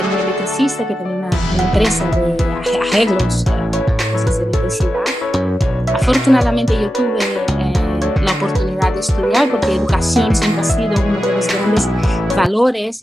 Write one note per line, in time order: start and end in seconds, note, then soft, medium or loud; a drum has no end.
0.00 1.30 D3 medium
0.00 1.28 F#3 medium
0.00 1.30 A3 medium
0.00 1.30 F#4 medium
0.00 1.30 A4 medium
0.00 riser medium
0.12 0.76 D4 medium
0.12 0.76 F#4 medium
0.12 0.76 A4 medium
0.12 0.76 D5 loud
0.52 0.77 A5 medium
0.79 1.03 F#5 medium
1.05 1.30 D5 medium
1.32 1.65 E2 loud
1.32 1.49 B3 medium
1.32 1.49 E4 medium
1.32 1.49 G#4 medium
1.32 1.49 B4 medium
1.32 1.49 E5 loud
1.32 kick loud
1.32 closed hi-hat loud
1.32 crash loud
1.32 impact medium
1.59 1.83 B3 medium
1.59 1.83 E4 medium
1.59 1.83 G#4 medium
1.59 1.83 B4 medium
1.59 1.83 E5 medium
1.59 1.69 F#5 medium
1.59 closed hi-hat medium
1.73 2.59 E3 loud
1.73 kick loud
1.85 snare loud
1.85 clap loud
1.85 closed hi-hat loud
1.85 tambourine medium
2.00 2.24 B3 medium
2.00 2.24 E4 medium
2.00 2.24 G#4 medium
2.00 2.24 B4 medium
2.00 2.24 E5 medium
2.12 2.22 E5 medium
2.12 kick medium
2.12 closed hi-hat medium
2.39 2.56 B3 loud
2.39 2.56 E4 medium
2.39 2.56 G#4 medium
2.39 2.56 B4 medium
2.39 2.56 E5 loud
2.39 kick medium
2.39 closed hi-hat medium
2.66 2.90 B3 medium
2.66 2.90 E4 medium
2.66 2.90 G#4 medium
2.66 3.05 B4 medium
2.66 2.90 B4 medium
2.66 2.91 E5 medium
2.66 closed hi-hat medium
2.92 snare medium
2.92 clap loud
2.92 closed hi-hat loud
2.92 tambourine loud
3.07 3.31 B3 medium
3.07 3.31 E4 medium
3.07 3.31 G#4 medium
3.07 3.31 B4 medium
3.07 3.31 E5 medium
3.19 3.41 A#1 loud
3.19 closed hi-hat medium
3.46 3.79 A1 loud
3.46 3.63 C#4 medium
3.46 3.63 E4 medium
3.46 3.63 A4 medium
3.46 3.63 B4 medium
3.46 3.63 C#5 loud
3.46 kick loud
3.46 closed hi-hat loud
3.73 3.97 C#4 medium
3.73 3.98 E4 medium
3.73 3.98 A4 medium
3.73 3.98 B4 medium
3.73 3.83 C#5 medium
3.73 3.98 C#5 medium
3.73 closed hi-hat medium
3.88 4.73 A2 loud
3.88 kick loud
3.99 snare medium
3.99 clap loud
3.99 closed hi-hat loud
3.99 tambourine medium
4.14 4.38 C#4 medium
4.14 4.38 E4 medium
4.14 4.38 A4 medium
4.14 4.38 B4 medium
4.14 4.38 C#5 medium
4.27 4.37 B4 medium
4.27 kick medium
4.27 closed hi-hat medium
4.53 4.70 C#4 medium
4.53 4.70 E4 medium
4.53 4.70 A4 medium
4.53 4.63 A4 medium
4.53 4.70 B4 medium
4.53 4.70 C#5 medium
4.53 kick loud
4.53 closed hi-hat medium
4.80 5.05 C#4 medium
4.80 5.05 E4 medium
4.80 5.05 A4 medium
4.80 5.05 B4 medium
4.80 5.05 C#5 medium
4.80 kick loud
4.80 closed hi-hat medium
4.95 5.03 B4 medium
5.06 snare medium
5.06 clap loud
5.06 closed hi-hat loud
5.06 tambourine loud
5.21 5.45 C#4 medium
5.21 5.45 E4 medium
5.21 5.45 A4 medium
5.21 5.45 B4 medium
5.21 5.45 C#5 medium
5.34 5.55 F#2 loud
5.34 5.44 C#5 medium
5.34 closed hi-hat medium
5.60 5.93 B1 loud
5.60 5.77 C#4 medium
5.60 5.77 D4 medium
5.60 5.77 F#4 medium
5.60 5.78 B4 medium
5.60 5.78 C#5 loud
5.60 kick loud
5.60 closed hi-hat loud
5.87 6.12 C#4 medium
5.87 6.12 D4 medium
5.87 6.12 F#4 medium
5.87 6.12 B4 medium
5.87 6.12 C#5 medium
5.87 5.97 E5 medium
5.87 closed hi-hat medium
6.02 6.87 B2 loud
6.02 kick loud
6.13 snare medium
6.13 clap loud
6.13 closed hi-hat loud
6.13 tambourine medium
6.28 6.52 C#4 medium
6.28 6.52 D4 medium
6.28 6.53 F#4 medium
6.28 6.53 B4 medium
6.28 6.53 C#5 medium
6.41 6.51 D5 medium
6.41 kick medium
6.41 closed hi-hat medium
6.68 6.84 C#4 loud
6.68 6.85 D4 medium
6.68 6.85 F#4 medium
6.68 6.85 B4 medium
6.68 6.85 D5 loud
6.68 kick loud
6.68 closed hi-hat medium
6.94 7.19 C#4 medium
6.94 7.19 D4 medium
6.94 7.19 F#4 medium
6.94 7.19 B4 medium
6.94 7.33 B4 medium
6.94 7.19 D5 medium
6.94 closed hi-hat medium
7.21 snare medium
7.21 clap loud
7.21 closed hi-hat loud
7.21 tambourine loud
7.35 7.60 C#4 medium
7.35 7.60 D4 medium
7.35 7.60 F#4 medium
7.35 7.60 B4 medium
7.35 7.60 C#5 medium
7.48 7.70 C#2 loud
7.48 closed hi-hat medium
7.75 8.08 D2 loud
7.75 7.92 A3 medium
7.75 7.92 D4 medium
7.75 7.92 F#4 medium
7.75 7.92 A4 medium
7.75 7.92 D5 loud
7.75 kick loud
7.75 closed hi-hat loud
8.01 8.26 A3 medium
8.01 8.26 D4 medium
8.01 8.26 F#4 medium
8.01 8.26 A4 medium
8.01 8.12 C#5 medium
8.01 8.26 D5 medium
8.01 closed hi-hat medium
8.16 9.01 D3 loud
8.16 kick loud
8.28 snare medium
8.28 clap loud
8.28 closed hi-hat loud
8.28 tambourine medium
8.42 8.67 A3 medium
8.42 8.67 D4 medium
8.42 8.67 F#4 medium
8.42 8.67 A4 medium
8.42 8.67 C#5 medium
8.55 8.65 B4 medium
8.55 kick medium
8.55 closed hi-hat medium
8.82 8.99 A3 medium
8.82 8.99 D4 medium
8.82 8.99 F#4 medium
8.82 8.92 A4 loud
8.82 8.99 A4 medium
8.82 8.99 D5 medium
8.82 kick medium
8.82 closed hi-hat medium
9.09 9.33 A3 medium
9.09 9.33 D4 medium
9.09 9.33 F#4 medium
9.09 9.33 A4 medium
9.09 9.33 D5 medium
9.09 kick loud
9.09 closed hi-hat medium
9.23 9.32 B4 medium
9.35 snare medium
9.35 clap loud
9.35 closed hi-hat loud
9.35 tambourine loud
9.50 9.74 A3 medium
9.50 9.74 D4 medium
9.50 9.74 F#4 medium
9.50 9.74 A4 medium
9.50 9.74 D5 medium
9.62 9.84 D2 loud
9.62 9.72 C#5 medium
9.62 open hi-hat medium
9.89 10.22 E2 loud
9.89 12.01 B2 medium
9.89 12.46 E3 medium
9.89 10.06 G#3 medium
9.89 12.01 G#3 medium
9.89 10.06 B3 medium
9.89 10.06 E4 medium
9.89 12.46 E4 medium
9.89 12.01 G#4 medium
9.89 10.06 G#4 medium
9.89 10.06 B4 loud
9.89 kick loud
9.89 closed hi-hat loud
10.16 10.40 G#3 medium
10.16 10.40 B3 medium
10.16 10.40 E4 medium
10.16 10.40 G#4 medium
10.16 10.41 B4 medium
10.16 10.26 F#5 medium
10.16 closed hi-hat medium
10.30 11.16 E3 loud
10.30 kick loud
10.42 snare loud
10.42 clap loud
10.42 closed hi-hat loud
10.42 tambourine medium
10.57 10.81 G#3 medium
10.57 10.81 B3 medium
10.57 10.81 E4 medium
10.57 10.81 G#4 medium
10.57 10.81 D5 medium
10.69 10.79 E5 medium
10.69 kick medium
10.69 closed hi-hat medium
10.96 11.13 G#3 loud
10.96 11.13 B3 medium
10.96 11.13 E4 medium
10.96 11.13 G#4 medium
10.96 11.13 C#5 loud
10.96 kick loud
10.96 closed hi-hat loud
11.23 11.47 G#3 medium
11.23 11.47 B3 medium
11.23 11.48 E4 medium
11.23 11.48 G#4 medium
11.23 11.62 B4 medium
11.23 11.48 C#5 medium
11.23 closed hi-hat medium
11.49 snare medium
11.49 clap loud
11.49 closed hi-hat loud
11.49 tambourine loud
11.64 11.88 G#3 medium
11.64 11.88 B3 medium
11.64 11.88 E4 medium
11.64 11.88 G#4 medium
11.64 11.88 B4 medium
11.77 11.98 B1 loud
11.77 closed hi-hat medium
12.03 12.36 A1 loud
12.03 12.46 C#3 medium
12.03 12.46 A3 medium
12.03 12.20 B3 medium
12.03 12.46 B3 medium
12.03 12.20 C#4 medium
12.03 12.20 E4 medium
12.03 12.20 A4 medium
12.03 12.20 B4 loud
12.03 kick loud
12.03 closed hi-hat loud
12.30 12.46 B3 medium
12.30 12.46 C#4 medium
12.30 12.46 E4 medium
12.30 12.46 A4 medium
12.30 12.46 B4 medium
12.30 12.40 C#5 medium
12.30 closed hi-hat medium